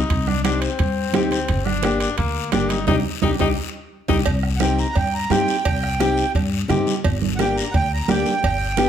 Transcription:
Already playing: D#4
0.10 C2, bombo low, high conga, high timbale, long guiro
0.27 D4, bombo rim, high conga
0.44 C4 D4 D#4 G4, bombo rim, high conga, high timbale, short guiro
0.61 C4, high timbale, short guiro
0.79 G2, bombo low, high conga, high timbale, long guiro
1.13 D2 C4 D#4 G4, bombo rim, high conga, high timbale, low timbale, short guiro
1.31 C4, high conga, high timbale, short guiro
1.48 G1, bombo low, high conga, high timbale, long guiro
1.65 D4, bombo rim, high conga
1.83 A#3 D4 G4, bombo rim, high conga, high timbale, short guiro
2.00 D4, high timbale, short guiro
2.17 D2 A#3, bombo low, high conga, high timbale, long guiro
2.52 G1 A#3 D4 G4, bombo rim, high conga, high timbale, low timbale, short guiro
2.69 D#4, high conga, high timbale, short guiro
2.87 C2 D4 D#4 G4, bombo low, high conga, high timbale, long guiro
3.22 C2 D4 D#4 G4, bombo low, high conga, high timbale
3.39 C2 D4 D#4 G4, bombo low, high conga, high timbale, long guiro
4.08 C2 D4 D#4 G4, bombo low, high conga, high timbale, long guiro
4.26 C2, bombo low, cowbell, high conga, long guiro
4.43 bombo rim
4.56 F#5, high conga
4.60 C4 D#4 G4 G5, bombo rim, short guiro
4.79 A#5, short guiro
4.92 G2 F#5, bombo low, cowbell, high conga, long guiro
4.97 G5
5.14 A#5
5.30 G2 C4 D#4 G4 G5, bombo rim, high conga, low timbale, short guiro
5.48 short guiro
5.65 C2, bombo low, cowbell, high conga, long guiro
5.83 bombo rim
6.00 C4 D#4 G4, bombo rim, high conga, short guiro
6.17 short guiro
6.35 G2, bombo low, cowbell, high conga, long guiro
6.68 G2 C4 D#4 G4, bombo rim, high conga, low conga, short guiro
6.87 high conga, short guiro
7.04 G1, bombo low, cowbell, high conga, long guiro
7.22 high conga
7.36 A#3 D4 F#5, bombo rim, high conga
7.40 G4 G5, short guiro
7.57 A#5, short guiro
7.71 D2 F#5, bombo low, cowbell, high conga, long guiro
7.75 G5
7.93 A#5
8.08 D2 A#3 D4 G4 G5, bombo rim, high conga, low timbale, short guiro
8.26 high conga, short guiro
8.43 G1, bombo low, cowbell, high conga, long guiro
8.77 B3 D4 G4, bombo rim, high conga, short guiro

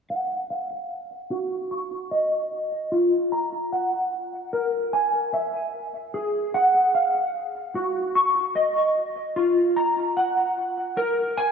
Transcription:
0.10 F#5
0.50 F5
1.31 F#4
1.71 C#6
2.11 D#5
2.92 F4
3.32 A#5
3.72 F#5
4.53 A#4
4.93 G#5
5.34 E5
6.14 G#4
6.54 F#5
6.95 F5
7.75 F#4
8.15 C#6
8.56 D#5
9.36 F4
9.76 A#5
10.17 F#5
10.97 A#4
11.37 G#5

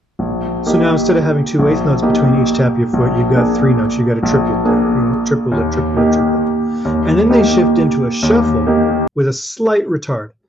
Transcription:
0.19 A#1
0.66 A#3 D#4 G4
1.59 A#1
2.02 A#3 D#4 G4
2.93 A#1
3.36 A#3 D4 G#4
4.23 A#1
4.65 A#3 D4 G#4
5.52 D#2
5.96 A#3 D#4 G4
6.85 D#2
7.30 A#3 D#4 G4
8.23 D#2
8.66 A#3 D#4 G4

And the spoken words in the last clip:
so now instead of having two eighth notes between each tap of your foot, you've got three notes. You've got a triplet there. You know, triplet, triplet, triplet. And then they shift into a shuffle with a slight retard.